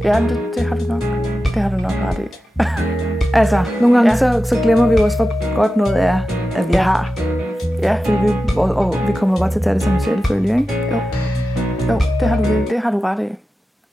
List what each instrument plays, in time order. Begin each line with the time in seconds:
Already playing: vibraphone A#4
0.12 fingered electric bass D#2, clean electric guitar F#3 A#3 D#4, grand piano B3 D#4 A#4, vibraphone G#4, closed hi-hat
0.35 clean electric guitar F#3 A#3 D#4
0.57 fingered electric bass E2, closed hi-hat
0.79 closed hi-hat
1.00 fingered electric bass B1, clean electric guitar G#3 C#4 E4, grand piano C#4 E4 G#4, closed hi-hat
1.24 clean electric guitar G#3 C#4 E4, closed hi-hat
1.45 fingered electric bass B1, kick, cross-stick, closed hi-hat
1.88 fingered electric bass B1, clean electric guitar G#3 C#4 E4, grand piano C#4 E4 G#4, closed hi-hat
2.11 kick, closed hi-hat
2.33 closed hi-hat
2.56 fingered electric bass D#2
2.76 fingered electric bass E2, clean electric guitar G#3 C#4 E4, grand piano C#4 E4 G#4, vibraphone A#4, closed hi-hat
2.99 clean electric guitar G#3 C#4 E4, closed hi-hat
3.21 fingered electric bass C#2, kick, cross-stick, closed hi-hat
3.43 closed hi-hat
3.64 clean electric guitar G#3 C#4 E4, grand piano C#4 E4 G#4, vibraphone B4, cross-stick, open hi-hat
3.87 clean electric guitar G#3 C#4 E4
4.09 fingered electric bass B1, closed hi-hat
4.32 closed hi-hat
4.53 clean electric guitar F#3 A#3 D#4, grand piano B3 D#4 A#4, vibraphone D#5, closed hi-hat
4.75 fingered electric bass B1, clean electric guitar F#3 A#3 D#4, closed hi-hat
4.97 fingered electric bass C#2, kick, cross-stick, closed hi-hat
5.40 clean electric guitar F#3 A#3 D#4, grand piano B3 D#4 A#4, closed hi-hat
5.64 closed hi-hat
5.85 fingered electric bass B1, vibraphone C#5, closed hi-hat
6.28 fingered electric bass A#1, clean electric guitar F#3 A#3 D#4, grand piano B3 D#4 A#4, closed hi-hat
6.51 clean electric guitar F#3 A#3 D#4, closed hi-hat
6.73 fingered electric bass B1, kick, cross-stick, closed hi-hat
6.95 closed hi-hat
7.16 fingered electric bass D#2, clean electric guitar F#3 A#3 D#4, grand piano B3 D#4 A#4, vibraphone B4, cross-stick, closed hi-hat
7.39 clean electric guitar F#3 A#3 D#4
7.60 fingered electric bass E2, closed hi-hat
7.83 closed hi-hat
8.04 fingered electric bass B1, clean electric guitar B3 C#4 G#4, grand piano C#4 E4 G#4, closed hi-hat
8.27 clean electric guitar B3 C#4 G#4, closed hi-hat
8.48 fingered electric bass B1, kick, cross-stick, closed hi-hat
8.92 fingered electric bass B1, clean electric guitar B3 C#4 G#4, grand piano C#4 E4 G#4, closed hi-hat
9.15 closed hi-hat
9.36 fingered electric bass D#2, closed hi-hat
9.59 fingered electric bass E2
9.79 fingered electric bass C#2, clean electric guitar B3 C#4 G#4, grand piano C#4 E4 G#4, closed hi-hat
10.02 clean electric guitar B3 C#4 G#4, closed hi-hat
10.24 fingered electric bass G#1, kick, cross-stick, closed hi-hat
10.47 closed hi-hat
10.67 fingered electric bass A#1, clean electric guitar B3 C#4 G#4, grand piano C#4 E4 G#4, vibraphone C#5, closed hi-hat
10.91 clean electric guitar B3 C#4 G#4
11.12 fingered electric bass B1, clav D#3, crash
11.34 tonewheel organ B2, closed hi-hat
11.56 clav B2, tonewheel organ D#3 F#3 B3, clean electric guitar F#3 B3 D#4, grand piano B3 D#4 F#4, closed hi-hat
11.78 fingered electric bass B1, tonewheel organ B2, clav B2, clean electric guitar F#3 B3 D#4, closed hi-hat
12.00 fingered electric bass C#2, vibraphone D#5, kick, cross-stick, closed hi-hat
12.22 tonewheel organ B2, clav C#3, grand piano D#4 F#4
12.43 tonewheel organ D#3 F#3 B3, clav D#3, clean electric guitar F#3 B3 D#4, grand piano B3 D#4 F#4, closed hi-hat
12.47 vibraphone C#5
12.66 tonewheel organ F#3 B3, closed hi-hat